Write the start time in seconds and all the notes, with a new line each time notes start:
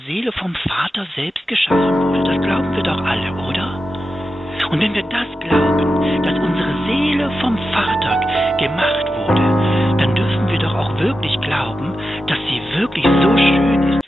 1.70 F#1 F#2 F#3 C#4 A4
5.50 F#1 F#2 F#3 D4 A4
7.87 A5
8.11 F#5
8.35 E5
8.82 D5
9.28 G#1 G#2 F#3 C4 G#4
13.04 C#2 C#3 F3 C#4 G#4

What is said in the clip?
Seele vom Vater selbst geschaffen wurde? Das glauben wir doch alle, oder? Und wenn wir das glauben, dass unsere Seele vom Vater gemacht wurde, dann dürfen wir doch auch wirklich glauben, dass sie wirklich so schön ist